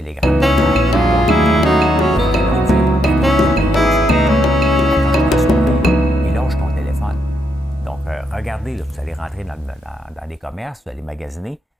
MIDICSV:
0, 0, Header, 1, 6, 480
1, 0, Start_track
1, 0, Key_signature, 4, "minor"
1, 0, Tempo, 351288
1, 318, Time_signature, 4, 2, 24, 8
1, 15904, End_track
2, 0, Start_track
2, 0, Title_t, "Flute"
2, 0, Program_c, 0, 73
2, 562, Note_on_c, 0, 64, 75
2, 1279, Note_on_c, 0, 68, 77
2, 1300, Note_off_c, 0, 64, 0
2, 1759, Note_off_c, 0, 68, 0
2, 1759, Note_on_c, 0, 68, 73
2, 2238, Note_off_c, 0, 68, 0
2, 2246, Note_on_c, 0, 66, 73
2, 2726, Note_off_c, 0, 66, 0
2, 2726, Note_on_c, 0, 66, 62
2, 2961, Note_off_c, 0, 66, 0
2, 2967, Note_on_c, 0, 64, 54
2, 3408, Note_off_c, 0, 64, 0
2, 4408, Note_on_c, 0, 64, 80
2, 4847, Note_off_c, 0, 64, 0
2, 5124, Note_on_c, 0, 68, 84
2, 5601, Note_off_c, 0, 68, 0
2, 5601, Note_on_c, 0, 68, 72
2, 5833, Note_on_c, 0, 64, 69
2, 5854, Note_off_c, 0, 68, 0
2, 7510, Note_off_c, 0, 64, 0
2, 15904, End_track
3, 0, Start_track
3, 0, Title_t, "Tenor saxophone"
3, 0, Program_c, 1, 66
3, 571, Note_on_c, 1, 61, 87
3, 1281, Note_on_c, 1, 65, 90
3, 1302, Note_off_c, 1, 61, 0
3, 1778, Note_on_c, 1, 64, 97
3, 1799, Note_off_c, 1, 65, 0
3, 2248, Note_off_c, 1, 64, 0
3, 2261, Note_on_c, 1, 63, 95
3, 2738, Note_on_c, 1, 61, 85
3, 2758, Note_off_c, 1, 63, 0
3, 2967, Note_off_c, 1, 61, 0
3, 2982, Note_on_c, 1, 59, 67
3, 3416, Note_off_c, 1, 59, 0
3, 4412, Note_on_c, 1, 61, 88
3, 4849, Note_off_c, 1, 61, 0
3, 5122, Note_on_c, 1, 64, 91
3, 5604, Note_on_c, 1, 63, 88
3, 5624, Note_off_c, 1, 64, 0
3, 5851, Note_on_c, 1, 61, 93
3, 5871, Note_off_c, 1, 63, 0
3, 7519, Note_off_c, 1, 61, 0
3, 15904, End_track
4, 0, Start_track
4, 0, Title_t, "Grand piano"
4, 0, Program_c, 2, 0
4, 312, Note_on_c, 2, 52, 82
4, 317, Note_on_c, 2, 59, 72
4, 321, Note_on_c, 2, 63, 87
4, 651, Note_off_c, 2, 52, 0
4, 654, Note_off_c, 2, 59, 0
4, 656, Note_off_c, 2, 63, 0
4, 793, Note_on_c, 2, 52, 71
4, 798, Note_on_c, 2, 59, 64
4, 802, Note_on_c, 2, 63, 82
4, 964, Note_off_c, 2, 52, 0
4, 966, Note_off_c, 2, 59, 0
4, 968, Note_off_c, 2, 63, 0
4, 1032, Note_on_c, 2, 52, 58
4, 1037, Note_on_c, 2, 59, 50
4, 1042, Note_on_c, 2, 61, 64
4, 1203, Note_off_c, 2, 52, 0
4, 1206, Note_off_c, 2, 59, 0
4, 1208, Note_off_c, 2, 61, 0
4, 1274, Note_on_c, 2, 54, 67
4, 1278, Note_on_c, 2, 56, 64
4, 1281, Note_on_c, 2, 62, 79
4, 1612, Note_off_c, 2, 54, 0
4, 1614, Note_off_c, 2, 56, 0
4, 1615, Note_off_c, 2, 62, 0
4, 1755, Note_on_c, 2, 54, 68
4, 1759, Note_on_c, 2, 56, 71
4, 1766, Note_on_c, 2, 62, 72
4, 2218, Note_off_c, 2, 54, 0
4, 2238, Note_off_c, 2, 56, 0
4, 2238, Note_on_c, 2, 54, 76
4, 2242, Note_off_c, 2, 62, 0
4, 2243, Note_on_c, 2, 57, 63
4, 2246, Note_on_c, 2, 61, 76
4, 3005, Note_off_c, 2, 54, 0
4, 3007, Note_off_c, 2, 57, 0
4, 3009, Note_off_c, 2, 61, 0
4, 3195, Note_on_c, 2, 54, 64
4, 3195, Note_on_c, 2, 60, 62
4, 3201, Note_on_c, 2, 64, 75
4, 3363, Note_off_c, 2, 54, 0
4, 3363, Note_off_c, 2, 60, 0
4, 3366, Note_off_c, 2, 64, 0
4, 3433, Note_on_c, 2, 54, 79
4, 3439, Note_on_c, 2, 60, 67
4, 3441, Note_on_c, 2, 66, 80
4, 3602, Note_off_c, 2, 54, 0
4, 3605, Note_off_c, 2, 60, 0
4, 3606, Note_off_c, 2, 66, 0
4, 3678, Note_on_c, 2, 54, 92
4, 3680, Note_on_c, 2, 60, 77
4, 3687, Note_on_c, 2, 64, 90
4, 4012, Note_off_c, 2, 54, 0
4, 4013, Note_off_c, 2, 60, 0
4, 4016, Note_off_c, 2, 64, 0
4, 4156, Note_on_c, 2, 52, 83
4, 4162, Note_on_c, 2, 59, 82
4, 4166, Note_on_c, 2, 63, 99
4, 4491, Note_off_c, 2, 52, 0
4, 4494, Note_off_c, 2, 59, 0
4, 4496, Note_off_c, 2, 63, 0
4, 4639, Note_on_c, 2, 52, 78
4, 4645, Note_on_c, 2, 59, 64
4, 4648, Note_on_c, 2, 63, 79
4, 4804, Note_off_c, 2, 52, 0
4, 4807, Note_off_c, 2, 59, 0
4, 4808, Note_off_c, 2, 63, 0
4, 4880, Note_on_c, 2, 52, 61
4, 4886, Note_on_c, 2, 59, 55
4, 4890, Note_on_c, 2, 63, 73
4, 5044, Note_off_c, 2, 52, 0
4, 5047, Note_off_c, 2, 59, 0
4, 5049, Note_off_c, 2, 63, 0
4, 5119, Note_on_c, 2, 52, 76
4, 5125, Note_on_c, 2, 59, 70
4, 5129, Note_on_c, 2, 63, 84
4, 5451, Note_off_c, 2, 52, 0
4, 5454, Note_off_c, 2, 59, 0
4, 5456, Note_off_c, 2, 63, 0
4, 5595, Note_on_c, 2, 52, 68
4, 5600, Note_on_c, 2, 59, 67
4, 5604, Note_on_c, 2, 75, 79
4, 6264, Note_off_c, 2, 52, 0
4, 6267, Note_off_c, 2, 59, 0
4, 6269, Note_off_c, 2, 75, 0
4, 7027, Note_on_c, 2, 52, 81
4, 7030, Note_on_c, 2, 59, 72
4, 7035, Note_on_c, 2, 63, 92
4, 7196, Note_off_c, 2, 52, 0
4, 7197, Note_off_c, 2, 59, 0
4, 7200, Note_off_c, 2, 63, 0
4, 7264, Note_on_c, 2, 52, 89
4, 7269, Note_on_c, 2, 59, 76
4, 7272, Note_on_c, 2, 63, 94
4, 7434, Note_off_c, 2, 52, 0
4, 7437, Note_off_c, 2, 59, 0
4, 7439, Note_off_c, 2, 63, 0
4, 7502, Note_on_c, 2, 52, 87
4, 7507, Note_on_c, 2, 59, 80
4, 7513, Note_on_c, 2, 63, 93
4, 7841, Note_off_c, 2, 52, 0
4, 7844, Note_off_c, 2, 59, 0
4, 7846, Note_off_c, 2, 63, 0
4, 7963, Note_on_c, 2, 52, 77
4, 7990, Note_on_c, 2, 59, 69
4, 8018, Note_on_c, 2, 63, 85
4, 13234, Note_off_c, 2, 52, 0
4, 13261, Note_off_c, 2, 59, 0
4, 13289, Note_off_c, 2, 63, 0
4, 15904, End_track
5, 0, Start_track
5, 0, Title_t, "Fingered electric bass"
5, 0, Program_c, 3, 33
5, 306, Note_on_c, 3, 37, 87
5, 982, Note_off_c, 3, 37, 0
5, 1024, Note_on_c, 3, 34, 83
5, 1700, Note_off_c, 3, 34, 0
5, 1744, Note_on_c, 3, 39, 77
5, 2871, Note_off_c, 3, 39, 0
5, 2947, Note_on_c, 3, 32, 83
5, 3397, Note_off_c, 3, 32, 0
5, 3426, Note_on_c, 3, 35, 66
5, 3653, Note_off_c, 3, 35, 0
5, 3663, Note_on_c, 3, 37, 82
5, 4788, Note_off_c, 3, 37, 0
5, 4868, Note_on_c, 3, 32, 84
5, 5539, Note_off_c, 3, 32, 0
5, 5585, Note_on_c, 3, 37, 89
5, 6708, Note_off_c, 3, 37, 0
5, 6783, Note_on_c, 3, 37, 82
5, 7232, Note_off_c, 3, 37, 0
5, 7258, Note_on_c, 3, 35, 68
5, 7486, Note_off_c, 3, 35, 0
5, 7497, Note_on_c, 3, 37, 81
5, 7926, Note_off_c, 3, 37, 0
5, 7981, Note_on_c, 3, 37, 82
5, 13252, Note_off_c, 3, 37, 0
5, 15904, End_track
6, 0, Start_track
6, 0, Title_t, "Drums"
6, 315, Note_on_c, 9, 60, 62
6, 316, Note_on_c, 9, 75, 57
6, 319, Note_on_c, 9, 63, 33
6, 452, Note_off_c, 9, 60, 0
6, 452, Note_off_c, 9, 75, 0
6, 456, Note_off_c, 9, 63, 0
6, 551, Note_on_c, 9, 60, 30
6, 553, Note_on_c, 9, 63, 28
6, 688, Note_off_c, 9, 60, 0
6, 689, Note_off_c, 9, 63, 0
6, 790, Note_on_c, 9, 60, 51
6, 791, Note_on_c, 9, 63, 83
6, 927, Note_off_c, 9, 60, 0
6, 928, Note_off_c, 9, 63, 0
6, 1031, Note_on_c, 9, 60, 33
6, 1033, Note_on_c, 9, 63, 30
6, 1038, Note_on_c, 9, 75, 59
6, 1168, Note_off_c, 9, 60, 0
6, 1170, Note_off_c, 9, 63, 0
6, 1174, Note_off_c, 9, 75, 0
6, 1268, Note_on_c, 9, 60, 59
6, 1271, Note_on_c, 9, 63, 26
6, 1405, Note_off_c, 9, 60, 0
6, 1408, Note_off_c, 9, 63, 0
6, 1512, Note_on_c, 9, 63, 31
6, 1648, Note_off_c, 9, 63, 0
6, 1747, Note_on_c, 9, 63, 81
6, 1748, Note_on_c, 9, 60, 32
6, 1748, Note_on_c, 9, 61, 75
6, 1760, Note_on_c, 9, 75, 62
6, 1884, Note_off_c, 9, 63, 0
6, 1885, Note_off_c, 9, 60, 0
6, 1885, Note_off_c, 9, 61, 0
6, 1897, Note_off_c, 9, 75, 0
6, 1989, Note_on_c, 9, 60, 32
6, 1993, Note_on_c, 9, 63, 74
6, 2126, Note_off_c, 9, 60, 0
6, 2130, Note_off_c, 9, 63, 0
6, 2231, Note_on_c, 9, 60, 63
6, 2367, Note_off_c, 9, 60, 0
6, 2477, Note_on_c, 9, 63, 31
6, 2480, Note_on_c, 9, 60, 31
6, 2482, Note_on_c, 9, 75, 61
6, 2613, Note_off_c, 9, 63, 0
6, 2617, Note_off_c, 9, 60, 0
6, 2619, Note_off_c, 9, 75, 0
6, 2717, Note_on_c, 9, 60, 47
6, 2718, Note_on_c, 9, 63, 50
6, 2854, Note_off_c, 9, 60, 0
6, 2855, Note_off_c, 9, 63, 0
6, 2953, Note_on_c, 9, 63, 33
6, 2958, Note_on_c, 9, 60, 31
6, 3090, Note_off_c, 9, 63, 0
6, 3095, Note_off_c, 9, 60, 0
6, 3192, Note_on_c, 9, 63, 30
6, 3199, Note_on_c, 9, 60, 60
6, 3206, Note_on_c, 9, 75, 54
6, 3329, Note_off_c, 9, 63, 0
6, 3336, Note_off_c, 9, 60, 0
6, 3343, Note_off_c, 9, 75, 0
6, 3429, Note_on_c, 9, 63, 31
6, 3565, Note_off_c, 9, 63, 0
6, 3672, Note_on_c, 9, 63, 75
6, 3681, Note_on_c, 9, 60, 31
6, 3681, Note_on_c, 9, 61, 77
6, 3809, Note_off_c, 9, 63, 0
6, 3818, Note_off_c, 9, 60, 0
6, 3818, Note_off_c, 9, 61, 0
6, 3914, Note_on_c, 9, 63, 31
6, 3920, Note_on_c, 9, 60, 32
6, 4050, Note_off_c, 9, 63, 0
6, 4057, Note_off_c, 9, 60, 0
6, 4154, Note_on_c, 9, 60, 67
6, 4155, Note_on_c, 9, 63, 30
6, 4160, Note_on_c, 9, 75, 60
6, 4291, Note_off_c, 9, 60, 0
6, 4291, Note_off_c, 9, 63, 0
6, 4297, Note_off_c, 9, 75, 0
6, 4394, Note_on_c, 9, 63, 30
6, 4399, Note_on_c, 9, 60, 31
6, 4531, Note_off_c, 9, 63, 0
6, 4536, Note_off_c, 9, 60, 0
6, 4633, Note_on_c, 9, 63, 80
6, 4634, Note_on_c, 9, 60, 50
6, 4770, Note_off_c, 9, 63, 0
6, 4771, Note_off_c, 9, 60, 0
6, 4870, Note_on_c, 9, 60, 29
6, 4876, Note_on_c, 9, 63, 34
6, 4880, Note_on_c, 9, 75, 60
6, 5007, Note_off_c, 9, 60, 0
6, 5013, Note_off_c, 9, 63, 0
6, 5016, Note_off_c, 9, 75, 0
6, 5115, Note_on_c, 9, 60, 64
6, 5121, Note_on_c, 9, 63, 29
6, 5251, Note_off_c, 9, 60, 0
6, 5257, Note_off_c, 9, 63, 0
6, 5357, Note_on_c, 9, 63, 30
6, 5493, Note_off_c, 9, 63, 0
6, 5589, Note_on_c, 9, 60, 29
6, 5589, Note_on_c, 9, 61, 75
6, 5596, Note_on_c, 9, 75, 65
6, 5597, Note_on_c, 9, 63, 78
6, 5725, Note_off_c, 9, 60, 0
6, 5725, Note_off_c, 9, 61, 0
6, 5732, Note_off_c, 9, 75, 0
6, 5733, Note_off_c, 9, 63, 0
6, 5831, Note_on_c, 9, 60, 30
6, 5838, Note_on_c, 9, 63, 72
6, 5968, Note_off_c, 9, 60, 0
6, 5975, Note_off_c, 9, 63, 0
6, 6067, Note_on_c, 9, 60, 64
6, 6079, Note_on_c, 9, 63, 29
6, 6204, Note_off_c, 9, 60, 0
6, 6215, Note_off_c, 9, 63, 0
6, 6311, Note_on_c, 9, 60, 30
6, 6315, Note_on_c, 9, 75, 56
6, 6317, Note_on_c, 9, 63, 30
6, 6448, Note_off_c, 9, 60, 0
6, 6451, Note_off_c, 9, 75, 0
6, 6454, Note_off_c, 9, 63, 0
6, 6547, Note_on_c, 9, 60, 52
6, 6553, Note_on_c, 9, 63, 51
6, 6683, Note_off_c, 9, 60, 0
6, 6690, Note_off_c, 9, 63, 0
6, 6789, Note_on_c, 9, 60, 35
6, 6795, Note_on_c, 9, 63, 34
6, 6925, Note_off_c, 9, 60, 0
6, 6932, Note_off_c, 9, 63, 0
6, 7026, Note_on_c, 9, 60, 67
6, 7028, Note_on_c, 9, 75, 55
6, 7031, Note_on_c, 9, 63, 26
6, 7163, Note_off_c, 9, 60, 0
6, 7165, Note_off_c, 9, 75, 0
6, 7168, Note_off_c, 9, 63, 0
6, 7265, Note_on_c, 9, 60, 82
6, 7402, Note_off_c, 9, 60, 0
6, 7505, Note_on_c, 9, 63, 77
6, 7509, Note_on_c, 9, 60, 81
6, 7641, Note_off_c, 9, 63, 0
6, 7646, Note_off_c, 9, 60, 0
6, 7747, Note_on_c, 9, 61, 70
6, 7747, Note_on_c, 9, 63, 32
6, 7884, Note_off_c, 9, 61, 0
6, 7884, Note_off_c, 9, 63, 0
6, 7986, Note_on_c, 9, 61, 94
6, 7989, Note_on_c, 9, 64, 86
6, 7989, Note_on_c, 9, 75, 79
6, 8123, Note_off_c, 9, 61, 0
6, 8125, Note_off_c, 9, 64, 0
6, 8126, Note_off_c, 9, 75, 0
6, 15904, End_track
0, 0, End_of_file